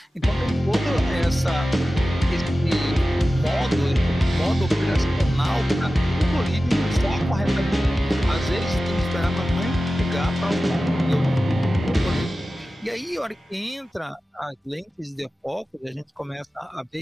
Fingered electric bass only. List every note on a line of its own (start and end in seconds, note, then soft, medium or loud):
0.24 0.47 F1 medium
0.48 0.71 F1 medium
0.73 0.97 G#1 medium
0.98 1.21 F1 loud
1.23 1.46 F1 medium
1.49 1.71 C2 medium
1.73 1.96 F1 medium
1.97 2.20 F1 medium
2.22 2.45 F1 loud
2.47 2.70 F1 medium
2.73 2.96 G#1 medium
2.96 3.20 F1 medium
3.21 3.44 F1 medium
3.45 3.69 C2 medium
3.71 3.94 F1 medium
3.96 4.19 F1 loud
4.21 4.44 F1 medium
4.46 4.69 F1 medium
4.70 4.94 G#1 loud
4.96 5.19 F1 loud
5.20 5.44 F1 medium
5.44 5.68 C2 loud
5.71 5.94 F1 medium
5.95 6.19 F1 loud
6.21 6.44 F1 medium
6.46 6.69 F1 medium
6.71 6.94 G#1 medium
6.96 7.19 F1 medium
7.23 7.45 F1 medium
7.47 7.70 C2 loud
7.72 8.19 C#2 medium
8.22 11.87 F1 medium
11.96 12.17 F1 medium